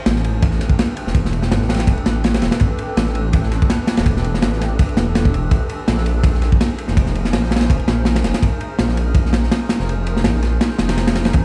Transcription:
Already playing: ambient pad C4 D4 G4 A4 B4
0.06 detuned saw bass A1, snare, ride
0.16 snare
0.24 ride
0.42 kick, ride
0.51 snare
0.60 snare, ride
0.69 kick
0.79 snare, ride
0.97 ride
1.07 detuned saw bass E1, snare
1.15 kick, ride
1.25 snare
1.33 ride
1.42 ambient pad C4 D4 G4 A4 B4, snare
1.51 detuned saw bass A1, snare, ride
1.61 snare
1.69 snare, ride
1.74 snare, ride
1.79 snare, ride
1.87 detuned saw bass E1, kick, ride
1.98 ride
2.06 detuned saw bass A1, snare, ride
2.24 snare, ride
2.34 snare, ride
2.42 detuned saw bass E1, snare, ride
2.51 snare, ride
2.60 detuned saw bass A1, kick, ride
2.78 ride
2.88 ambient pad C4 D4 G4 A4 B4
2.97 detuned saw bass A1, snare, ride
3.06 snare
3.15 ride
3.33 kick, ride
3.43 snare
3.52 snare, ride
3.62 kick
3.70 snare, ride
3.87 snare, ride
3.97 detuned saw bass E1, snare, ride
4.06 kick, ride
4.17 snare
4.24 ride
4.34 snare
4.42 detuned saw bass A1, snare, ride
4.53 snare
4.61 snare, ride
4.79 kick, ride
4.89 ride
4.97 detuned saw bass E1, snare, ride
5.15 snare, ride
5.25 kick
5.34 ride
5.51 detuned saw bass A#1, kick, ride
5.69 ride
5.79 ambient pad C#4 D#4 G#4 A#4 C5
5.88 detuned saw bass A#1, snare, ride
5.98 snare
6.06 ride
6.23 kick, ride
6.34 snare
6.42 snare, ride
6.52 kick
6.61 snare, ride
6.78 ride
6.88 detuned saw bass F1, snare
6.97 kick, ride
7.06 snare
7.15 ride
7.25 ambient pad C#4 D#4 G#4 A#4 C5, snare
7.33 detuned saw bass A#1, snare, ride
7.43 snare
7.51 snare, ride
7.56 snare, ride
7.61 snare, ride
7.70 detuned saw bass F1, kick, ride
7.79 ride
7.88 detuned saw bass A#1, snare, ride
8.05 snare, ride
8.15 snare, ride
8.24 detuned saw bass F1, snare, ride
8.34 snare, ride
8.43 detuned saw bass A#1, kick, ride
8.61 ride
8.70 ambient pad C#4 D#4 G#4 A#4 C5
8.79 detuned saw bass A#1, snare, ride
8.89 snare
8.97 ride
9.15 kick, ride
9.26 snare
9.33 snare, ride
9.43 snare
9.51 snare, ride
9.69 snare, ride
9.79 detuned saw bass F1, snare
9.89 ride
10.07 ride
10.15 ambient pad C#4 D#4 G#4 A#4 C5, snare
10.24 detuned saw bass A#1, snare, ride
10.34 snare
10.43 snare, ride
10.61 snare, ride
10.70 snare
10.79 detuned saw bass F1, snare, ride
10.89 snare, ride
10.97 snare, ride
11.07 snare, ride
11.15 snare, ride
11.25 snare, ride
11.33 detuned saw bass A1, kick, ride

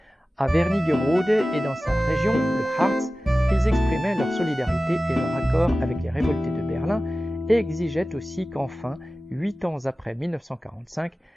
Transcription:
0.47 upright bass E2, accordion D5
0.71 accordion E5
0.93 hollow-body jazz guitar B3 D4 E4 G4
1.15 accordion F#5
1.38 hollow-body jazz guitar B3 D4 E4 G4, accordion E5
1.81 accordion D5
1.86 upright bass A1, accordion C5
2.34 hollow-body jazz guitar A3 C4 E4 G4
2.80 hollow-body jazz guitar A3 C4 E4 G4
3.26 upright bass B1, accordion D5
3.48 accordion E5
3.72 hollow-body jazz guitar A3 B3 E4 F#4, accordion A5
4.18 hollow-body jazz guitar A3 B3 E4 F#4, accordion F#5
4.67 upright bass E2, accordion E5
5.16 hollow-body jazz guitar B3 D4 E4 G4
5.42 upright bass B1
5.68 upright bass D2, hollow-body jazz guitar B3 D4 E4 G4
5.95 upright bass E2
6.20 upright bass E2, hollow-body jazz guitar B3 D4 E4 G4

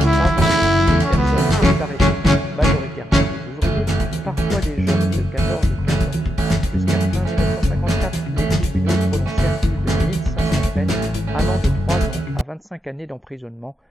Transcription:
0.00 fingered electric bass C#2, clean electric guitar C#3, trombone E4, snare, ride bell
0.05 trumpet E4
0.13 snare, ride bell
0.24 clean electric guitar D3, kick, snare, high conga
0.37 fingered electric bass F#1, clean electric guitar E3 A3 C#4, trombone E4, open hi-hat, high conga, low conga
0.41 trumpet E4
0.49 clean electric guitar E3 A3 C#4, muted fingered electric bass stroke, snare, ride bell
0.62 fingered electric bass F#1, ride bell
0.87 fingered electric bass E2, clean electric guitar C#3 E3 A3 C#4, kick, snare, ride bell
1.00 trumpet C#4, snare, ride bell
1.04 trombone C#4
1.12 fingered electric bass C#2, clean electric guitar E3, kick, ride bell, high conga
1.17 trumpet B3, trombone B3
1.26 snare
1.36 clean electric guitar C#3 E3 A3 C#4, open hi-hat, high conga
1.49 fingered electric bass F#1, trumpet A3, trombone A3, snare, ride bell
1.62 fingered electric bass F#1, clean electric guitar C#3 E3 F#3 A3 C#4, trombone C#4, trumpet C#4, kick, snare, high conga
1.99 fingered electric bass F#1, clean electric guitar C#3 E3 F#3 A3 C#4, trumpet C#4, trombone C#4, kick, snare, high conga
2.24 fingered electric bass F#1, clean electric guitar C#3 E3 F#3 A3 C#4, trumpet C#4, kick, snare, high conga
2.29 trombone C#4
2.61 fingered electric bass F#1, clean electric guitar C#3 E3 F#3 A3 C#4, trumpet C#4, trombone C#4, kick, snare, high conga
3.12 fingered electric bass F#1, clean electric guitar C#3 E3 F#3 A3 C#4, trumpet C#4, trombone C#4, kick, snare, high conga
3.62 fingered electric bass F#1, clean electric guitar C#3 E3 A3 C#4, kick, snare, closed hi-hat
3.76 fingered electric bass F#1
3.87 clean electric guitar E3 A3 C#4, snare, closed hi-hat, high conga
3.99 clean electric guitar B2, kick, closed hi-hat, high conga
4.11 closed hi-hat, high conga
4.25 clean electric guitar C#3
4.37 clean electric guitar E3 A3 C#4, kick, closed hi-hat, high conga
4.50 fingered electric bass F#1, clean electric guitar F#3, snare, closed hi-hat
4.62 kick, closed hi-hat
4.78 fingered electric bass F#2
4.87 clean electric guitar E3 A3 C#4, snare, closed hi-hat, high conga
5.01 closed hi-hat
5.12 fingered electric bass F#1, clean electric guitar E3, closed hi-hat
5.37 fingered electric bass F#1, clean electric guitar C#3 E3 A3 C#4, kick, open hi-hat, high conga
5.63 fingered electric bass F#1, clean electric guitar E3, kick, closed hi-hat
5.78 fingered electric bass F#1
5.87 clean electric guitar E3 A3 C#4, snare, closed hi-hat, high conga
6.00 clean electric guitar C#3, kick, closed hi-hat
6.13 closed hi-hat, high conga
6.26 clean electric guitar B2, kick
6.38 clean electric guitar E3 A3 C#4, kick, open hi-hat, high conga
6.50 fingered electric bass F#1, clean electric guitar C#3, snare, closed hi-hat, high conga
6.63 muted fingered electric bass stroke, kick, closed hi-hat
6.74 fingered electric bass F#2
6.87 clean electric guitar E3 F#3 A3 C#4, snare, closed hi-hat, high conga
7.01 closed hi-hat
7.12 fingered electric bass F#1, clean electric guitar E3, closed hi-hat
7.25 clean electric guitar A3 C#4, snare
7.37 fingered electric bass F#1, clean electric guitar E3 F#3 A3 C#4, kick, open hi-hat, high conga
7.62 fingered electric bass F#1, clean electric guitar C#3, kick, closed hi-hat
7.75 fingered electric bass F#1
7.87 clean electric guitar E3 A3 C#4, snare, closed hi-hat, high conga
8.00 clean electric guitar B2, kick, closed hi-hat
8.13 snare, closed hi-hat, high conga
8.26 clean electric guitar C#3
8.37 clean electric guitar A3 C#4, muted clean electric guitar stroke, kick, closed hi-hat, high conga
8.49 fingered electric bass F#1, clean electric guitar F#3, snare, closed hi-hat, high conga
8.63 kick, closed hi-hat
8.75 fingered electric bass F#2
8.87 clean electric guitar E3 A3 C#4, snare, closed hi-hat, high conga
9.01 closed hi-hat
9.12 fingered electric bass F#1, clean electric guitar E3, closed hi-hat
9.26 clean electric guitar A3 C#4, snare
9.37 fingered electric bass F#1, clean electric guitar C#3 E3 A3 C#4, kick, snare, open hi-hat, high conga
9.62 fingered electric bass F#1, clean electric guitar E3, kick, closed hi-hat
9.77 fingered electric bass F#1
9.87 clean electric guitar E3 A3 C#4, snare, closed hi-hat, high conga
10.00 clean electric guitar C#3, kick, closed hi-hat, high conga
10.13 closed hi-hat, high conga
10.26 clean electric guitar B2, kick
10.38 clean electric guitar E3 A3 C#4, kick, open hi-hat, high conga
10.50 fingered electric bass F#1, clean electric guitar C#3 A3 C#4, snare, closed hi-hat
10.63 kick, closed hi-hat
10.75 fingered electric bass F#2
10.88 fingered electric bass A1, clean electric guitar E3 F#3 A3 C#4, snare, closed hi-hat, high conga
11.02 snare, closed hi-hat
11.13 fingered electric bass G#1, clean electric guitar E3, closed hi-hat
11.27 clean electric guitar A3 C#4
11.38 fingered electric bass F#1, clean electric guitar E3 F#3 A3 C#4, kick, snare, open hi-hat
11.63 fingered electric bass F#1, clean electric guitar C#3, kick, closed hi-hat
11.76 fingered electric bass F#1
11.89 clean electric guitar E3 A3 C#4, snare, closed hi-hat, high conga
12.01 clean electric guitar B2, kick, closed hi-hat
12.13 closed hi-hat, high conga
12.27 clean electric guitar C#3

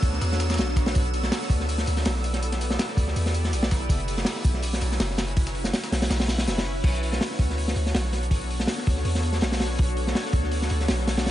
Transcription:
Already playing: synth texture E6
0.02 808-style bass D2, kick, open hi-hat, tambourine
0.13 snare
0.21 808-style bass E2, snare, open hi-hat, tambourine
0.32 snare
0.40 snare, open hi-hat, tambourine
0.50 snare, tambourine
0.54 snare, open hi-hat, tambourine
0.58 808-style bass B1, snare, tambourine
0.68 snare
0.76 kick, snare, open hi-hat, tambourine
0.86 snare, open hi-hat
0.95 808-style bass B1, kick, open hi-hat, tambourine
1.05 closed hi-hat
1.14 open hi-hat, tambourine
1.23 snare
1.32 snare, open hi-hat, tambourine
1.42 snare
1.50 808-style bass D2, kick, open hi-hat, tambourine
1.60 snare
1.69 open hi-hat, tambourine
1.78 snare
1.86 808-style bass D2, snare, open hi-hat, tambourine
1.97 snare
2.05 808-style bass B1, snare, open hi-hat, tambourine
2.15 snare
2.24 open hi-hat, tambourine
2.33 snare, closed hi-hat
2.42 open hi-hat, tambourine
2.52 snare, closed hi-hat
2.61 open hi-hat, tambourine
2.70 snare
2.79 snare, open hi-hat, tambourine
2.89 snare
2.97 808-style bass D2, kick, open hi-hat, tambourine
3.07 snare
3.16 808-style bass E2, open hi-hat, tambourine
3.26 snare
3.34 open hi-hat, tambourine
3.44 snare
3.53 808-style bass B1, open hi-hat, tambourine
3.63 snare
3.71 kick, snare, open hi-hat, tambourine
3.82 closed hi-hat
3.89 808-style bass F#1, kick, open hi-hat, tambourine
4.00 closed hi-hat
4.08 open hi-hat, tambourine
4.18 snare
4.25 snare, open hi-hat
4.26 snare, tambourine
4.36 snare
4.44 808-style bass B1, kick, open hi-hat, tambourine
4.54 snare
4.62 open hi-hat, tambourine
4.73 snare
4.81 808-style bass B1, snare, open hi-hat, tambourine
4.92 snare
5.00 808-style bass F#1, snare, open hi-hat, tambourine
5.10 snare
5.18 snare, open hi-hat, tambourine
5.28 snare, closed hi-hat
5.37 kick, open hi-hat, tambourine
5.47 snare, tambourine
5.55 snare, open hi-hat
5.64 snare, tambourine
5.73 snare, open hi-hat, tambourine
5.83 snare, tambourine
5.92 808-style bass B1, snare, open hi-hat
6.02 snare, open hi-hat, tambourine
6.10 808-style bass B1, snare, open hi-hat, tambourine
6.20 snare, open hi-hat
6.28 snare, open hi-hat, tambourine
6.38 snare, open hi-hat
6.47 808-style bass F#1, snare, open hi-hat, tambourine
6.58 snare
6.84 808-style bass B1, kick, open hi-hat, crash
6.95 closed hi-hat
7.03 open hi-hat
7.13 snare
7.21 snare, open hi-hat
7.31 snare
7.39 808-style bass D2, kick, open hi-hat
7.50 snare
7.58 open hi-hat
7.68 snare
7.76 808-style bass D2, open hi-hat
7.86 snare
7.94 808-style bass B1, snare, open hi-hat
8.04 snare
8.12 snare, open hi-hat
8.23 closed hi-hat
8.31 kick, open hi-hat
8.50 open hi-hat
8.60 snare
8.67 snare, open hi-hat
8.78 snare
8.87 808-style bass D2, kick, open hi-hat
8.96 snare
9.05 808-style bass E2, open hi-hat
9.15 snare
9.23 open hi-hat
9.32 snare
9.41 808-style bass B1, snare, open hi-hat
9.52 snare, open hi-hat
9.60 snare, open hi-hat
9.79 808-style bass B1, kick, open hi-hat
9.89 closed hi-hat
9.97 open hi-hat
10.07 snare
10.15 snare, open hi-hat
10.25 snare
10.33 808-style bass D2, kick, open hi-hat
10.43 snare
10.52 open hi-hat
10.62 snare
10.70 808-style bass D2, open hi-hat
10.80 snare
10.88 808-style bass B1, snare, open hi-hat
10.98 snare
11.07 snare, open hi-hat
11.17 snare, open hi-hat
11.26 snare, open hi-hat

